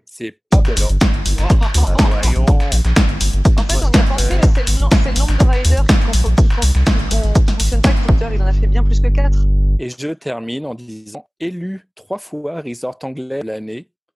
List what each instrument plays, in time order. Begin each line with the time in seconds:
0.52 kick, closed hi-hat, shaker
0.65 snare, closed hi-hat
0.77 analog synth bass G1, open hi-hat, shaker
0.89 analog synth bass G1, closed hi-hat
1.01 kick, snare, closed hi-hat, shaker
1.14 analog synth bass G1, closed hi-hat
1.26 analog synth bass G1, open hi-hat, shaker
1.38 analog synth bass G1, snare, closed hi-hat
1.50 kick, closed hi-hat, shaker
1.63 snare, closed hi-hat
1.74 analog synth bass D2, open hi-hat, shaker
1.87 analog synth bass G1, closed hi-hat
1.99 kick, snare, closed hi-hat, shaker
2.11 snare, closed hi-hat
2.23 analog synth bass A#1, open hi-hat, shaker
2.36 analog synth bass A#1, closed hi-hat
2.48 kick, closed hi-hat, shaker
2.60 snare, closed hi-hat
2.72 analog synth bass A#1, open hi-hat, shaker
2.84 analog synth bass A#1, snare, closed hi-hat
2.96 kick, snare, closed hi-hat, shaker
3.09 analog synth bass G1, closed hi-hat
3.21 analog synth bass G1, open hi-hat, shaker
3.33 analog synth bass G1, closed hi-hat
3.45 kick, closed hi-hat, shaker
3.58 snare, closed hi-hat
3.69 analog synth bass G1, open hi-hat, shaker
3.82 analog synth bass G1, closed hi-hat
3.94 kick, snare, closed hi-hat, shaker
4.07 closed hi-hat
4.18 analog synth bass G1, open hi-hat, shaker
4.31 analog synth bass G1, snare, closed hi-hat
4.43 kick, closed hi-hat, shaker
4.55 snare, closed hi-hat
4.67 analog synth bass G#1, open hi-hat, shaker
4.80 analog synth bass G#1, closed hi-hat
4.91 kick, snare, closed hi-hat, shaker
5.04 analog synth bass G#1, closed hi-hat
5.16 analog synth bass G#1, open hi-hat, shaker
5.28 analog synth bass G#1, snare, closed hi-hat
5.40 kick, closed hi-hat, shaker
5.53 snare, closed hi-hat
5.65 analog synth bass D#2, open hi-hat, shaker
5.77 analog synth bass G#1, closed hi-hat
5.89 kick, snare, closed hi-hat, shaker
6.02 snare, closed hi-hat
6.13 analog synth bass A#1, open hi-hat, shaker
6.26 analog synth bass A#1, closed hi-hat
6.38 kick, closed hi-hat, shaker
6.50 snare, closed hi-hat
6.62 analog synth bass C2, open hi-hat, shaker
6.75 analog synth bass C2, snare, closed hi-hat
6.87 kick, snare, closed hi-hat, shaker
6.99 analog synth bass G#1, closed hi-hat
7.11 analog synth bass G#1, open hi-hat, shaker
7.23 analog synth bass G#1, closed hi-hat
7.35 kick, closed hi-hat, shaker
7.48 snare, closed hi-hat
7.60 analog synth bass G#1, open hi-hat, shaker
7.72 analog synth bass G#1, closed hi-hat
7.84 kick, snare, closed hi-hat, shaker
7.97 closed hi-hat
8.09 analog synth bass G1, kick